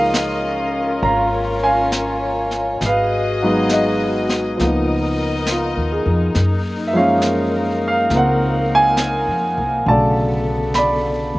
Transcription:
Already playing: C#2 F3 G#3 A#3 C#4 D#4 F4 A#4 D#5 F5
0.14 snare, hi-hat pedal
1.02 G#1 C#5 F5 A#5, brush sweep
1.64 F5 G#5
1.92 snare, hi-hat pedal
2.51 snare
2.81 G#1 F#4 G#4 D#5, brush sweep, snare
2.86 B4 F5
3.42 F#3 G#3 B3 D#4
3.69 snare, hi-hat pedal
3.74 D#5
4.29 snare
4.57 C#2 F3 A#3 D#4 A#4 D#5, brush sweep, snare
4.63 B3 D#4
5.46 F4, snare, hi-hat pedal
5.77 D#2
5.92 G#4
6.06 F2
6.34 F#2 A#3 A#4, brush sweep, snare
6.87 E5
6.93 F3 G#3 A#3 F5
6.97 C#4
7.22 snare, hi-hat pedal
7.88 F5
8.10 C#2 A#3, brush sweep, snare
8.14 C4 A#4 F#5
8.75 G#5
8.97 snare, hi-hat pedal
9.27 F2
9.58 C2
9.85 B1 D3 F#3 B3 A4 A5, brush sweep
9.89 C#3 A3 D5
10.74 D5 B5, snare, hi-hat pedal
11.35 D#2

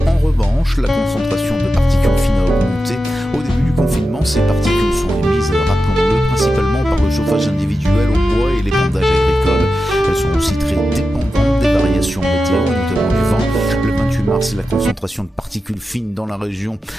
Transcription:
Already playing: D4
0.00 E1
0.43 hi-hat pedal, ride
0.72 ride
0.86 A1 C#4, ride
1.16 D4, snare
1.30 hi-hat pedal, ride
1.59 A#1, ride
1.74 E1 C#4, ride
2.03 A3 D4 G4 B4, ride
2.17 hi-hat pedal, ride
2.47 A3 B3 D4 G4 C#5, ride
2.61 A1, ride
3.05 hi-hat pedal, ride
3.34 ride
3.48 E1, snare
3.63 mid tom
3.77 C#3 F#4 B4 D5, mid tom
3.92 D2, snare, hi-hat pedal
4.21 kick, crash
4.34 G1 A3 D4 G4 C5
4.65 F4, snare, ride
4.79 hi-hat pedal
4.94 snare
5.08 A3 D4 G4 A4, snare, ride
5.22 D2 G4, ride
5.26 G4
5.52 A4
5.66 F#1, hi-hat pedal, ride
5.96 A4, ride
6.10 C2, ride
6.39 A3 D4 G4 C5, ride
6.54 hi-hat pedal
6.83 E4
6.97 D2 D4, ride
7.27 A#3 E4 A4 D5
7.41 hi-hat pedal, ride
7.85 G1 D4, ride
8.13 F4, kick, ride
8.29 hi-hat pedal
8.59 ride
8.71 C2 G4, ride
9.01 A4
9.16 hi-hat pedal, ride
9.44 G3 C4 F4 A4 A#4, ride
9.60 G1, ride
9.89 G4
10.04 hi-hat pedal, ride
10.19 C2
10.34 D2 E4, ride
10.47 D2 D4, ride
10.76 A#3 E4 A4 D5
10.92 snare, hi-hat pedal, ride
11.21 A#1, kick, ride
11.34 A1 C#4, ride
11.64 D4
11.79 G3 C#4 F#4 A4, hi-hat pedal, ride
12.08 muted upright bass stroke, ride
12.22 E2 C#4, ride
12.52 A3 D4 G4 B4
12.66 B3, hi-hat pedal, ride
12.95 C#3 A3 F#4 B4 D5, muted upright bass stroke, snare, ride
13.10 A1 A3, ride
13.39 C#4, snare, ride
13.54 A3 D4 G4 B4, hi-hat pedal
13.83 ride
13.97 E1, ride
14.27 A3 D4 G4 A4
14.41 hi-hat pedal, ride
14.70 B3 E4 A4 C#5, ride
14.85 A1 B3, ride

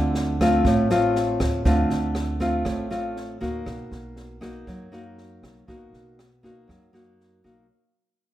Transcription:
Already playing: D2 D3 A3 C4 F4
0.15 snare
0.40 A3 C4 F4, kick, cross-stick, snare
0.65 A1 A2, kick, snare
0.90 A3 C4 F4, snare
1.16 snare
1.40 D2, kick, cross-stick, snare
1.65 D2 D3 A3 C4 F4, kick, snare
1.90 D2, snare
2.15 cross-stick, snare
2.40 A3 C4 F4, kick, snare
2.65 A1 A2, kick, cross-stick, snare
2.90 A3 C4 F4, snare
3.17 snare
3.41 D2 A#3 D#4 F#4, kick, snare
3.66 B1 B2, kick, cross-stick, snare
3.91 B1, snare
4.16 snare
4.41 A#3 D#4 F#4, kick, cross-stick, snare
4.67 F#2 F#3, kick, snare
4.92 A#3 D#4 F#4, snare
5.18 snare
5.43 B1, kick, cross-stick, snare
5.67 B1 B2 A#3 D#4 F#4, kick, snare
5.92 B1, snare
6.19 cross-stick, snare
6.43 A#3 D#4 F#4, kick, snare
6.68 F#2 F#3, kick, cross-stick, snare
6.93 A#3 D#4 F#4, snare
7.21 snare
7.44 B1 A#3 D#4 F#4, kick, snare

